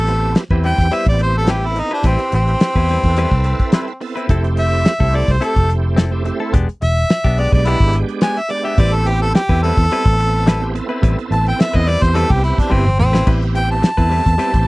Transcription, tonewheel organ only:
0.00 0.44 B3 medium
0.00 0.44 C4 medium
0.00 0.44 E4 medium
0.00 0.44 G4 medium
0.50 0.88 B3 medium
0.50 0.88 C4 medium
0.50 0.89 E4 medium
0.50 0.89 G4 medium
0.91 1.56 B3 medium
0.91 1.56 C4 medium
0.91 1.56 E4 medium
0.91 1.57 G4 medium
1.62 1.74 B3 medium
1.62 1.74 C4 medium
1.62 1.75 E4 medium
1.62 1.75 A4 medium
1.75 1.89 B3 medium
1.75 1.90 C4 medium
1.75 1.90 E4 medium
1.75 1.90 A4 medium
1.91 2.93 C4 medium
1.91 2.93 E4 medium
1.91 2.93 G4 medium
1.91 2.92 B4 medium
3.03 3.93 C4 medium
3.03 3.93 E4 medium
3.03 3.93 A4 medium
3.03 3.93 B4 medium
4.01 4.27 B3 medium
4.01 4.27 C4 medium
4.01 4.27 E4 medium
4.01 4.27 A4 medium
4.28 4.93 A3 medium
4.28 4.93 C4 medium
4.28 4.94 E4 medium
4.28 4.94 G4 loud
4.99 5.37 A3 medium
4.99 5.37 C4 medium
4.99 5.38 E4 medium
4.99 5.38 G4 medium
5.40 6.05 A3 medium
5.40 6.05 C4 medium
5.40 6.06 E4 medium
5.40 6.06 G4 medium
6.11 6.23 A3 medium
6.11 6.24 C4 medium
6.11 6.24 E4 medium
6.11 6.24 G4 loud
6.25 6.39 A3 medium
6.25 6.39 C4 medium
6.25 6.39 E4 medium
6.25 6.40 G4 loud
6.40 6.53 A3 medium
6.40 6.54 C4 medium
6.40 6.54 E4 medium
6.40 6.54 A4 loud
7.52 8.41 G#3 medium
7.52 8.41 B3 medium
7.52 8.42 D4 medium
7.52 8.42 G4 medium
8.48 8.75 G#3 medium
8.48 8.75 B3 medium
8.48 8.75 D4 medium
8.48 8.76 G4 medium
8.77 9.42 B3 medium
8.77 9.42 C4 medium
8.77 9.42 E4 medium
8.77 9.43 G4 medium
9.49 9.86 B3 medium
9.49 9.87 C4 medium
9.49 9.87 E4 medium
9.49 9.87 A4 medium
9.89 10.54 B3 medium
9.89 10.54 C4 medium
9.89 10.55 E4 medium
9.89 10.55 A4 medium
10.60 10.73 B3 medium
10.60 10.73 C4 medium
10.60 10.74 E4 medium
10.60 10.74 G4 loud
10.74 10.87 B3 medium
10.74 10.88 C4 medium
10.74 10.88 E4 medium
10.74 10.89 A4 loud
10.88 11.90 B3 medium
10.88 11.90 C4 medium
10.88 11.91 E4 medium
10.88 11.91 A4 medium
12.01 12.90 B3 medium
12.01 12.90 C4 medium
12.01 12.90 E4 medium
12.01 12.91 G4 medium
12.99 13.25 B3 medium
12.99 13.25 C4 medium
12.99 13.25 E4 medium
12.99 13.26 A4 medium
13.27 13.91 B3 medium
13.27 13.91 C4 medium
13.27 13.92 E4 medium
13.27 13.92 G4 medium
13.97 14.35 B3 medium
13.97 14.36 C4 medium
13.97 14.36 E4 medium
13.97 14.36 A4 medium
14.39 14.67 B3 medium
14.39 14.67 C4 medium
14.39 14.67 E4 medium
14.39 14.67 G4 medium

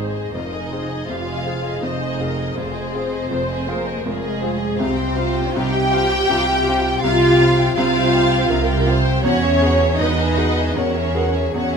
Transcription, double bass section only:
0.00 0.23 G#1 medium
0.33 1.00 F1 soft
1.08 1.74 F1 medium
1.83 2.49 F1 medium
2.58 3.23 F1 medium
3.31 3.97 F1 medium
4.05 4.70 F1 medium
4.79 5.47 C2 medium
5.56 6.21 C2 medium
6.30 6.95 C2 medium
7.02 7.68 C2 medium
7.77 8.42 C2 medium
8.50 9.16 C2 medium
9.25 9.91 E2 medium
10.00 10.68 E2 medium
10.77 11.45 E2 medium
11.54 11.76 E2 medium

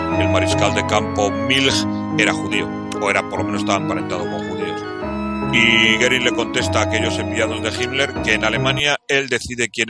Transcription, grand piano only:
0.00 0.13 E2 medium
0.00 0.13 E3 medium
0.00 0.13 G#3 medium
0.00 0.12 C#5 medium
0.12 1.65 F#2 medium
0.51 1.13 C#3 medium
0.90 1.53 A3 medium
1.28 1.69 C#5 medium
1.69 3.33 G#2 medium
2.11 2.78 D#3 soft
2.52 3.20 G#3 soft
2.95 3.62 G#4 soft
3.37 4.98 G#2 soft
3.77 4.44 D#3 soft
4.20 4.86 G#3 soft
4.61 5.02 G#4 soft
5.02 6.57 C#2 medium
5.42 6.06 C#3 soft
5.82 6.46 A3 soft
6.22 6.61 E4 soft
6.60 8.12 F#2 medium
7.00 7.62 F#3 soft
7.37 8.00 A3 soft
7.78 8.16 F#4 soft
8.16 8.80 C2 medium
8.55 8.80 C3 soft

